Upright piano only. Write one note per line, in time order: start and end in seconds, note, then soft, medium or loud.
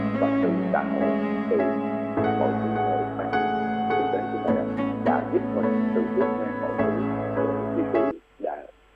0.00 1.83 A1 medium
0.00 1.83 A2 medium
0.00 0.30 C#4 medium
0.00 0.30 G#4 medium
0.00 0.31 E5 medium
0.42 0.92 C#4 soft
0.42 0.92 G#4 soft
0.42 0.93 E5 medium
1.01 1.50 C#4 medium
1.01 1.50 G#4 medium
1.01 1.51 E5 medium
1.59 2.08 C#4 medium
1.59 2.08 G#4 medium
1.59 2.09 E5 medium
2.17 4.44 A1 medium
2.17 4.44 A2 medium
2.17 2.66 A3 medium
2.17 2.66 G#4 medium
2.17 2.23 E5 medium
2.24 2.70 F#5 medium
2.75 3.24 A3 soft
2.75 3.24 G#4 soft
2.75 3.24 F#5 medium
3.32 3.82 A3 medium
3.32 3.82 G#4 medium
3.32 3.82 F#5 medium
3.90 4.39 A3 medium
3.90 4.39 G#4 medium
3.90 4.39 F#5 medium
4.48 6.75 A1 soft
4.48 6.75 A2 soft
4.48 4.97 B3 medium
4.48 4.97 A4 soft
4.48 4.97 C#5 medium
5.06 5.55 B3 medium
5.06 5.55 A4 soft
5.06 5.55 C#5 medium
5.63 6.12 B3 medium
5.63 6.13 A4 soft
5.63 6.13 C#5 medium
6.20 6.70 B3 medium
6.20 6.70 A4 medium
6.20 6.70 C#5 medium
6.78 8.11 A1 medium
6.78 8.11 A2 medium
6.78 7.28 C#4 medium
6.78 7.28 G#4 medium
6.78 7.28 E5 medium
7.36 7.85 C#4 medium
7.36 7.85 G#4 medium
7.36 7.86 B4 medium
7.94 8.11 C#4 medium
7.94 8.11 G#4 medium
7.94 8.11 E5 medium